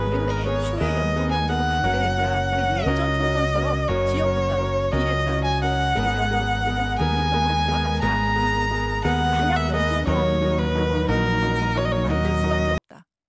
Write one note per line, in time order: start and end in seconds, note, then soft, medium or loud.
0.00 0.77 G#1 medium
0.00 1.83 G#3 medium
0.00 0.80 B3 soft
0.00 0.12 D#4 soft
0.00 0.31 B4 medium
0.12 0.38 B3 medium
0.12 0.29 C#4 medium
0.12 0.38 G#4 medium
0.12 0.38 A#4 medium
0.29 1.14 D#4 soft
0.29 0.45 A#4 medium
0.46 0.72 B3 medium
0.46 0.72 G#4 medium
0.46 0.64 G#4 medium
0.46 0.73 A#4 medium
0.46 0.78 C#5 medium
0.64 1.90 A#4 soft
0.80 1.79 D#2 medium
0.80 1.06 B3 medium
0.80 1.48 B3 medium
0.80 1.06 G#4 medium
0.80 1.07 A#4 medium
0.80 1.28 D#5 medium
1.15 1.41 B3 medium
1.15 1.90 D#4 medium
1.15 1.41 G#4 medium
1.15 1.42 A#4 medium
1.31 1.48 G#5 medium
1.49 1.75 B3 medium
1.49 1.90 B3 soft
1.49 1.75 G#4 medium
1.49 1.75 A#4 medium
1.49 2.86 F#5 medium
1.83 2.82 F#1 medium
1.83 3.89 F#3 medium
1.83 2.09 C#4 medium
1.83 2.09 F#4 medium
1.83 2.10 A#4 medium
2.17 2.44 C#4 medium
2.17 3.19 F#4 soft
2.17 2.44 F#4 medium
2.17 2.44 A#4 medium
2.52 2.78 C#4 medium
2.52 2.78 F#4 medium
2.52 4.58 A#4 medium
2.52 2.78 A#4 medium
2.85 3.85 C#2 medium
2.85 3.54 C#4 medium
2.85 3.12 C#4 medium
2.85 3.12 F#4 medium
2.85 3.13 A#4 medium
2.85 3.89 D#5 medium
3.20 3.46 C#4 medium
3.20 4.23 F#4 soft
3.20 3.46 F#4 medium
3.20 3.46 A#4 medium
3.55 3.81 C#4 medium
3.55 4.92 C#4 medium
3.55 3.81 F#4 medium
3.55 3.81 A#4 medium
3.88 4.89 F#1 medium
3.88 5.96 F#3 medium
3.88 4.15 C#4 medium
3.88 4.15 F#4 medium
3.88 4.15 A#4 medium
3.88 4.93 C#5 medium
4.23 4.50 C#4 medium
4.23 4.49 F#4 medium
4.23 5.27 F#4 soft
4.23 4.50 A#4 medium
4.57 4.84 C#4 medium
4.57 4.84 F#4 medium
4.57 6.65 A#4 medium
4.57 4.84 A#4 medium
4.92 5.92 C#2 medium
4.92 5.18 C#4 medium
4.92 5.61 C#4 medium
4.92 5.19 F#4 medium
4.92 5.19 A#4 medium
4.92 5.44 D#5 medium
5.26 5.53 C#4 medium
5.26 5.44 E4 soft
5.26 5.53 F#4 medium
5.26 5.53 A#4 medium
5.44 6.03 F#4 soft
5.44 5.60 G#5 medium
5.62 5.88 C#4 medium
5.62 6.03 C#4 soft
5.62 5.88 F#4 medium
5.62 5.88 A#4 medium
5.62 6.96 F#5 medium
5.95 6.96 G#1 medium
5.95 10.03 G#3 medium
5.95 8.01 G#3 medium
5.95 6.22 B3 medium
5.95 10.03 B3 medium
5.95 6.22 G#4 medium
5.95 10.03 A#4 medium
5.95 6.22 A#4 medium
6.31 6.57 B3 medium
6.31 7.34 D#4 soft
6.31 6.57 G#4 medium
6.31 6.57 A#4 medium
6.65 6.92 B3 medium
6.65 6.92 G#4 medium
6.65 8.70 A#4 medium
6.65 6.92 A#4 medium
6.99 7.99 D#2 medium
6.99 7.25 B3 medium
6.99 7.67 B3 medium
6.99 7.26 G#4 medium
6.99 7.26 A#4 medium
6.99 7.98 G#5 medium
7.33 7.59 B3 medium
7.33 8.36 D#4 medium
7.33 7.60 G#4 medium
7.33 7.60 A#4 medium
7.68 9.04 B3 medium
7.68 7.94 B3 medium
7.68 7.94 G#4 medium
7.68 7.94 A#4 medium
8.02 9.01 G#1 medium
8.02 10.06 G#3 medium
8.02 8.28 B3 medium
8.02 8.28 G#4 medium
8.02 8.28 A#4 medium
8.02 9.00 A#5 medium
8.36 8.62 B3 medium
8.36 9.38 D#4 soft
8.36 8.62 G#4 medium
8.36 8.62 A#4 medium
8.70 8.96 B3 medium
8.70 8.97 G#4 medium
8.70 12.20 A#4 medium
8.70 8.97 A#4 medium
9.04 10.03 D#2 medium
9.04 9.30 B3 medium
9.04 9.72 B3 medium
9.04 9.31 G#4 medium
9.04 9.31 A#4 medium
9.04 9.57 F#5 medium
9.39 9.64 B3 medium
9.39 10.40 D#4 medium
9.39 9.64 G#4 medium
9.39 9.65 A#4 medium
9.56 9.73 E5 medium
9.73 10.14 B3 medium
9.73 9.99 B3 medium
9.73 9.99 G#4 medium
9.73 9.99 A#4 medium
9.73 10.05 D#5 medium
10.07 11.05 D#2 medium
10.07 12.78 A#2 medium
10.07 12.09 F#3 medium
10.07 12.78 F#3 medium
10.07 10.33 D#4 medium
10.07 12.09 D#4 medium
10.07 10.33 F#4 medium
10.07 10.33 A#4 medium
10.07 10.60 C#5 medium
10.40 11.42 D#4 medium
10.40 10.67 D#4 medium
10.40 10.67 F#4 medium
10.40 10.67 A#4 medium
10.58 11.08 B4 medium
10.75 11.00 D#4 medium
10.75 11.01 F#4 medium
10.75 11.01 A#4 medium
11.08 12.11 A#1 medium
11.08 11.76 A#3 medium
11.08 11.34 D#4 medium
11.08 11.34 F#4 medium
11.08 11.79 A#4 medium
11.08 11.35 A#4 medium
11.42 11.59 C#4 medium
11.42 11.68 D#4 medium
11.42 11.68 F#4 medium
11.42 11.68 A#4 medium
11.59 12.43 D#4 soft
11.75 12.78 A#3 medium
11.75 12.01 D#4 medium
11.75 12.02 F#4 medium
11.75 12.02 A#4 medium
11.75 11.86 C#5 medium
11.85 11.93 D#5 medium
11.91 12.11 C#5 medium
12.10 12.78 D#2 medium
12.10 12.78 F#3 medium
12.10 12.78 C#4 medium
12.10 12.36 D#4 medium
12.10 12.36 F#4 medium
12.10 12.36 A#4 medium
12.10 12.78 D#5 medium
12.44 12.70 D#4 medium
12.44 12.78 D#4 medium
12.44 12.70 F#4 medium
12.44 12.70 A#4 medium